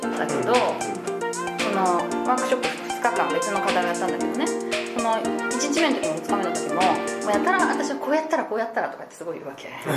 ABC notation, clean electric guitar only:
X:1
M:4/4
L:1/16
Q:"Swing 16ths" 1/4=115
K:Gm
V:1 name="Clean electric guitar"
G z d z g z g z G B z g z B z d | G z d z g z g z G B z g z B z B | E z B z e z e z E z B z e z e z | E z B z E z B z E z E z4 z |]